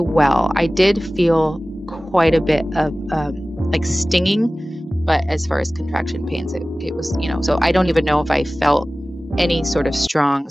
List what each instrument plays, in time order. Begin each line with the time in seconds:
Already playing: tine electric piano G3 A3 A#3 D4 F4
0.04 808-style bass G1, tine electric piano G3 A3 A#3 D4
0.09 tine electric piano E4
2.24 808-style bass G1, tine electric piano G3 A3 A#3 D4
2.29 tine electric piano F4
3.15 808-style bass A#1
3.57 808-style bass D#2, tine electric piano F#3 A#3 C#4 D#4
3.61 tine electric piano F4
4.25 808-style bass D#3
4.91 808-style bass D#2
5.79 tine electric piano A#3 D#4
6.02 tine electric piano C4 F4
6.24 tine electric piano C#4 F#4
6.46 tine electric piano D#4 G#4
6.90 tine electric piano F4 A#4
7.10 808-style bass C2, tine electric piano G3 A#3 C4 D4
7.15 tine electric piano E4
9.30 808-style bass A#1, tine electric piano G3 A#3 C4 D4 G5
9.35 tine electric piano G4
9.55 tine electric piano F5
9.77 tine electric piano E5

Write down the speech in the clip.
well. I did feel quite a bit of um, like stinging, but as far as contraction pains, it, it was, you know, so I don't even know if I felt any sort of strong,